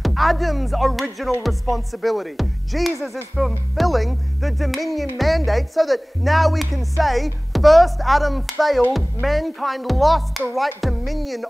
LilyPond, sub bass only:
\new Staff \with { instrumentName = "Sub bass" } { \clef bass \time 4/4 \key des \mixolydian \tempo 4 = 64 aes,,4 r16 f,,16 f,,8 r8 ges,,8 r8 c,8 | des,4 r16 des,16 des,8 r8 f,8 des,8 f,,8 | ges,,4 r16 aes,,16 aes,,8 r8 aes,,8 r8 d,,8 | }